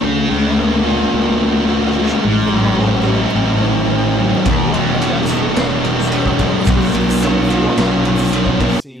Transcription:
<<
  \new Staff \with { instrumentName = "Distorted electric guitar" } { \time 4/4 \key d \major \tempo 4 = 108 d8 a8 b8 fis'8 b8 d8 b8 a8 | a,8 g8 cis'8 e'8 cis'8 e8 cis'8 g8 | e,8 g8 d'8 e'8 d'8 e8 d'8 g8 | b,8 b8 d'8 fis'8 d'8 fis8 d'8 b8 | }
  \new Staff \with { instrumentName = "Fingered electric bass" } { \clef bass \time 4/4 \key d \major d,8 d,4. d,2 | a,,8 a,,4. a,,2 | e,,8 e,,4. e,,2 | b,,8 b,,4. b,,2 | }
  \new DrumStaff \with { instrumentName = "Drums" } \drummode { \time 4/4 r4 r4 r4 r4 | r4 r4 r4 r4 | <bd cymr>8 cymr8 cymr8 cymr8 <cymr sn>8 cymr16 sn16 cymr16 bd16 <bd cymr>8 | <bd cymr>8 cymr8 cymr8 cymr8 <cymr sn>8 cymr8 cymr16 bd16 <bd cymr>8 | }
>>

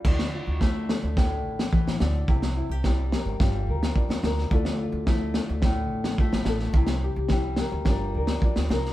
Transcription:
<<
  \new Staff \with { instrumentName = "Nylon-string guitar" } { \time 4/4 \key d \minor \tempo 4 = 107 << { e'8 f'8 e'8 a'8 e'2 | e'8 e'16 g'16 e'8 bes'8 f'8 bes'8 f'8 bes'8 | <a e' f' a'>8 f'8 e'8 a'8 e'4 f'8 a'8 | e'8 g'8 e'8 bes'8 <d' f' bes'>8 bes'8 f'8 bes'8 | } \\ { d4 a4 a,4 e8 d8 | c4 g4 g4 d'4 | d4 a4 a,4 a4 | c4 g4 g4 d'4 | } >> }
  \new Staff \with { instrumentName = "Upright bass" } { \clef bass \time 4/4 \key d \minor d,8. d,4 d,8. a,,8 r16 a,,16 d,8 | c,8. c,4 gis,,16 g,,8 d,8 r16 d,16 d,8 | d,8. d,4 d,8. a,,8 r16 a,,16 a,,8 | c,8. c,4 d,16 g,,8 d,8 r16 d,16 c,8 | }
  \new DrumStaff \with { instrumentName = "Drums" } \drummode { \time 4/4 <cymc bd>16 sn8. <bd sn>8 sn8 <bd sn>8. sn16 bd16 sn16 sn8 | bd16 sn8. <bd sn>8 sn8 <bd sn>8. sn16 bd16 sn16 sn16 sn16 | bd16 sn8. <bd sn>8 sn8 <bd sn>8. sn16 bd16 sn16 sn16 sn16 | bd16 sn8. <bd sn>8 sn8 <bd sn>8. sn16 bd16 sn16 sn16 sn16 | }
>>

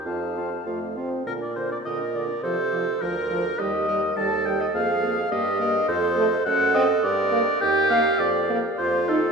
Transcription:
<<
  \new Staff \with { instrumentName = "Flute" } { \time 2/4 \key bes \major \tempo 4 = 104 a''4 r4 | bes'16 d''16 c''16 d''16 ees''8 d''8 | c''4 bes'4 | ees''4 a''8 g''16 ees''16 |
f''4 ees''4 | c''4 fis''8 dis''8 | d''4 g''8 f''8 | d''8. r16 c''8 a'8 | }
  \new Staff \with { instrumentName = "Oboe" } { \time 2/4 \key bes \major f''4. r8 | bes'16 d''16 c''16 d''16 ees''8 d''8 | c''4 bes'4 | ees''4 a''8 g''16 ees''16 |
f''4 ees''4 | c''4 fis''8 dis''8 | d''4 g''8 f''8 | d''8. r16 c''8 a'8 | }
  \new Staff \with { instrumentName = "Clarinet" } { \time 2/4 \key bes \major f'8 f'8 f'8 f'8 | r4 bes'4 | a'4 bes'4 | g'8 bes'8 a'4 |
aes'4 g'8 bes'8 | a'4 a'4 | bes'4 g'4~ | g'8 r8 f'4 | }
  \new Staff \with { instrumentName = "French horn" } { \time 2/4 \key bes \major c'8 c'8 a8 c'8 | d8 d8 d8 d8 | f8 f8 f8 f8 | g8 g8 g8 g8 |
bes8 bes8 bes8 bes8 | r8 a16 r8. c'16 r16 | r8 bes16 r8. bes16 r16 | r8 bes16 r8. ees'16 r16 | }
  \new Staff \with { instrumentName = "Bassoon" } { \clef bass \time 2/4 \key bes \major f,4 f,4 | bes,4 bes,4 | c4 d,4 | ees,4 ees,4 |
f,4 g,4 | f,4 fis,4 | g,4 ees,4 | f,4 f,4 | }
>>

